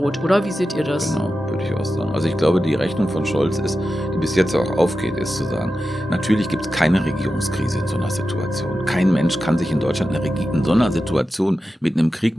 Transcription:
0, 0, Header, 1, 4, 480
1, 0, Start_track
1, 0, Tempo, 500000
1, 10764, End_track
2, 0, Start_track
2, 0, Title_t, "Synth texture"
2, 0, Program_c, 0, 99
2, 0, Note_on_c, 0, 72, 74
2, 4382, Note_off_c, 0, 72, 0
2, 4393, Note_on_c, 0, 72, 87
2, 10764, Note_off_c, 0, 72, 0
2, 10764, End_track
3, 0, Start_track
3, 0, Title_t, "Ambient pad"
3, 0, Program_c, 1, 92
3, 0, Note_on_c, 1, 63, 59
3, 0, Note_on_c, 1, 65, 64
3, 0, Note_on_c, 1, 67, 70
3, 0, Note_on_c, 1, 72, 68
3, 10764, Note_off_c, 1, 63, 0
3, 10764, Note_off_c, 1, 65, 0
3, 10764, Note_off_c, 1, 67, 0
3, 10764, Note_off_c, 1, 72, 0
3, 10764, End_track
4, 0, Start_track
4, 0, Title_t, "Synth drone"
4, 0, Program_c, 2, 95
4, 0, Note_on_c, 2, 36, 59
4, 0, Note_on_c, 2, 43, 66
4, 4391, Note_off_c, 2, 36, 0
4, 4399, Note_off_c, 2, 43, 0
4, 4402, Note_on_c, 2, 36, 72
4, 4411, Note_on_c, 2, 43, 65
4, 10764, Note_off_c, 2, 36, 0
4, 10764, Note_off_c, 2, 43, 0
4, 10764, End_track
0, 0, End_of_file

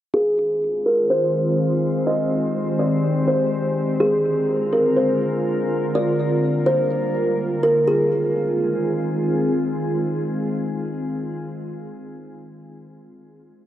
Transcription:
0, 0, Header, 1, 3, 480
1, 0, Start_track
1, 0, Tempo, 483871
1, 134, Time_signature, 4, 2, 24, 8
1, 13559, End_track
2, 0, Start_track
2, 0, Title_t, "Kalimba"
2, 0, Program_c, 0, 108
2, 130, Note_on_c, 0, 68, 98
2, 812, Note_off_c, 0, 68, 0
2, 850, Note_on_c, 0, 70, 68
2, 1080, Note_off_c, 0, 70, 0
2, 1092, Note_on_c, 0, 72, 76
2, 1544, Note_off_c, 0, 72, 0
2, 2053, Note_on_c, 0, 75, 91
2, 2733, Note_off_c, 0, 75, 0
2, 2773, Note_on_c, 0, 74, 74
2, 3224, Note_off_c, 0, 74, 0
2, 3251, Note_on_c, 0, 72, 69
2, 3480, Note_off_c, 0, 72, 0
2, 3972, Note_on_c, 0, 68, 112
2, 4653, Note_off_c, 0, 68, 0
2, 4690, Note_on_c, 0, 70, 74
2, 4920, Note_off_c, 0, 70, 0
2, 4926, Note_on_c, 0, 72, 70
2, 5381, Note_off_c, 0, 72, 0
2, 5903, Note_on_c, 0, 74, 97
2, 6579, Note_off_c, 0, 74, 0
2, 6610, Note_on_c, 0, 72, 86
2, 7532, Note_off_c, 0, 72, 0
2, 7572, Note_on_c, 0, 70, 84
2, 7801, Note_off_c, 0, 70, 0
2, 7812, Note_on_c, 0, 68, 80
2, 9213, Note_off_c, 0, 68, 0
2, 13559, End_track
3, 0, Start_track
3, 0, Title_t, "Ambient pad"
3, 0, Program_c, 1, 92
3, 132, Note_on_c, 1, 51, 76
3, 132, Note_on_c, 1, 56, 68
3, 132, Note_on_c, 1, 60, 70
3, 132, Note_on_c, 1, 65, 65
3, 132, Note_on_c, 1, 72, 81
3, 2033, Note_off_c, 1, 65, 0
3, 2054, Note_on_c, 1, 67, 70
3, 3934, Note_off_c, 1, 51, 0
3, 3934, Note_off_c, 1, 56, 0
3, 3934, Note_off_c, 1, 60, 0
3, 3934, Note_off_c, 1, 72, 0
3, 3955, Note_off_c, 1, 67, 0
3, 3973, Note_on_c, 1, 56, 69
3, 3973, Note_on_c, 1, 60, 71
3, 3973, Note_on_c, 1, 70, 84
3, 3974, Note_on_c, 1, 50, 73
3, 3974, Note_on_c, 1, 65, 70
3, 5874, Note_off_c, 1, 56, 0
3, 5874, Note_off_c, 1, 60, 0
3, 5894, Note_on_c, 1, 55, 66
3, 5895, Note_on_c, 1, 58, 72
3, 7775, Note_off_c, 1, 50, 0
3, 7775, Note_off_c, 1, 65, 0
3, 7775, Note_off_c, 1, 70, 0
3, 7795, Note_off_c, 1, 55, 0
3, 7795, Note_off_c, 1, 58, 0
3, 7814, Note_on_c, 1, 51, 74
3, 7814, Note_on_c, 1, 56, 67
3, 7814, Note_on_c, 1, 60, 72
3, 7814, Note_on_c, 1, 65, 68
3, 7815, Note_on_c, 1, 68, 85
3, 11388, Note_off_c, 1, 51, 0
3, 11389, Note_off_c, 1, 56, 0
3, 11389, Note_off_c, 1, 60, 0
3, 11389, Note_off_c, 1, 65, 0
3, 11390, Note_off_c, 1, 68, 0
3, 13559, End_track
0, 0, End_of_file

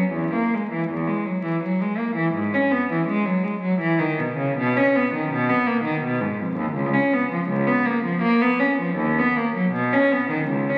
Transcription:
0, 0, Header, 1, 2, 480
1, 0, Start_track
1, 0, Tempo, 762389
1, 64, Time_signature, 3, 2, 24, 8
1, 1020, Tempo, 733496
1, 5340, Tempo, 756620
1, 6959, End_track
2, 0, Start_track
2, 0, Title_t, "Cello"
2, 0, Program_c, 0, 42
2, 0, Note_on_c, 0, 54, 60
2, 68, Note_off_c, 0, 54, 0
2, 74, Note_on_c, 0, 40, 68
2, 193, Note_off_c, 0, 40, 0
2, 216, Note_on_c, 0, 58, 52
2, 326, Note_off_c, 0, 58, 0
2, 341, Note_on_c, 0, 56, 54
2, 447, Note_off_c, 0, 56, 0
2, 456, Note_on_c, 0, 52, 54
2, 561, Note_off_c, 0, 52, 0
2, 570, Note_on_c, 0, 40, 69
2, 676, Note_on_c, 0, 56, 56
2, 677, Note_off_c, 0, 40, 0
2, 790, Note_off_c, 0, 56, 0
2, 791, Note_on_c, 0, 54, 57
2, 906, Note_off_c, 0, 54, 0
2, 908, Note_on_c, 0, 52, 62
2, 1019, Note_off_c, 0, 52, 0
2, 1028, Note_on_c, 0, 54, 63
2, 1141, Note_off_c, 0, 54, 0
2, 1144, Note_on_c, 0, 56, 63
2, 1256, Note_on_c, 0, 58, 62
2, 1260, Note_off_c, 0, 56, 0
2, 1371, Note_on_c, 0, 52, 62
2, 1375, Note_off_c, 0, 58, 0
2, 1487, Note_on_c, 0, 44, 76
2, 1489, Note_off_c, 0, 52, 0
2, 1605, Note_off_c, 0, 44, 0
2, 1621, Note_on_c, 0, 61, 62
2, 1734, Note_off_c, 0, 61, 0
2, 1736, Note_on_c, 0, 59, 69
2, 1851, Note_off_c, 0, 59, 0
2, 1868, Note_on_c, 0, 52, 62
2, 1971, Note_on_c, 0, 56, 76
2, 1975, Note_off_c, 0, 52, 0
2, 2087, Note_off_c, 0, 56, 0
2, 2090, Note_on_c, 0, 54, 69
2, 2209, Note_off_c, 0, 54, 0
2, 2209, Note_on_c, 0, 56, 65
2, 2326, Note_on_c, 0, 54, 71
2, 2328, Note_off_c, 0, 56, 0
2, 2444, Note_off_c, 0, 54, 0
2, 2446, Note_on_c, 0, 52, 78
2, 2565, Note_off_c, 0, 52, 0
2, 2570, Note_on_c, 0, 51, 70
2, 2692, Note_off_c, 0, 51, 0
2, 2700, Note_on_c, 0, 47, 66
2, 2821, Note_off_c, 0, 47, 0
2, 2824, Note_on_c, 0, 49, 64
2, 2945, Note_off_c, 0, 49, 0
2, 2953, Note_on_c, 0, 47, 85
2, 3073, Note_off_c, 0, 47, 0
2, 3080, Note_on_c, 0, 61, 71
2, 3198, Note_off_c, 0, 61, 0
2, 3206, Note_on_c, 0, 59, 73
2, 3320, Note_off_c, 0, 59, 0
2, 3324, Note_on_c, 0, 51, 67
2, 3436, Note_off_c, 0, 51, 0
2, 3436, Note_on_c, 0, 47, 85
2, 3550, Note_off_c, 0, 47, 0
2, 3556, Note_on_c, 0, 59, 75
2, 3668, Note_on_c, 0, 58, 73
2, 3671, Note_off_c, 0, 59, 0
2, 3780, Note_on_c, 0, 51, 66
2, 3785, Note_off_c, 0, 58, 0
2, 3897, Note_off_c, 0, 51, 0
2, 3907, Note_on_c, 0, 47, 77
2, 4019, Note_on_c, 0, 44, 71
2, 4021, Note_off_c, 0, 47, 0
2, 4139, Note_off_c, 0, 44, 0
2, 4142, Note_on_c, 0, 41, 64
2, 4255, Note_on_c, 0, 39, 70
2, 4260, Note_off_c, 0, 41, 0
2, 4366, Note_on_c, 0, 37, 79
2, 4374, Note_off_c, 0, 39, 0
2, 4489, Note_off_c, 0, 37, 0
2, 4497, Note_on_c, 0, 61, 66
2, 4617, Note_off_c, 0, 61, 0
2, 4627, Note_on_c, 0, 59, 72
2, 4741, Note_off_c, 0, 59, 0
2, 4748, Note_on_c, 0, 53, 64
2, 4859, Note_off_c, 0, 53, 0
2, 4862, Note_on_c, 0, 37, 75
2, 4977, Note_off_c, 0, 37, 0
2, 4980, Note_on_c, 0, 59, 68
2, 5098, Note_off_c, 0, 59, 0
2, 5099, Note_on_c, 0, 58, 73
2, 5219, Note_off_c, 0, 58, 0
2, 5224, Note_on_c, 0, 53, 75
2, 5339, Note_off_c, 0, 53, 0
2, 5339, Note_on_c, 0, 58, 80
2, 5453, Note_off_c, 0, 58, 0
2, 5460, Note_on_c, 0, 59, 76
2, 5576, Note_off_c, 0, 59, 0
2, 5576, Note_on_c, 0, 61, 70
2, 5695, Note_off_c, 0, 61, 0
2, 5699, Note_on_c, 0, 53, 72
2, 5810, Note_on_c, 0, 39, 76
2, 5817, Note_off_c, 0, 53, 0
2, 5933, Note_off_c, 0, 39, 0
2, 5952, Note_on_c, 0, 59, 70
2, 6062, Note_on_c, 0, 58, 63
2, 6065, Note_off_c, 0, 59, 0
2, 6177, Note_off_c, 0, 58, 0
2, 6184, Note_on_c, 0, 54, 64
2, 6287, Note_on_c, 0, 47, 81
2, 6294, Note_off_c, 0, 54, 0
2, 6405, Note_off_c, 0, 47, 0
2, 6423, Note_on_c, 0, 61, 66
2, 6535, Note_off_c, 0, 61, 0
2, 6544, Note_on_c, 0, 59, 64
2, 6657, Note_off_c, 0, 59, 0
2, 6659, Note_on_c, 0, 51, 59
2, 6774, Note_off_c, 0, 51, 0
2, 6774, Note_on_c, 0, 37, 67
2, 6895, Note_off_c, 0, 37, 0
2, 6909, Note_on_c, 0, 61, 65
2, 6959, Note_off_c, 0, 61, 0
2, 6959, End_track
0, 0, End_of_file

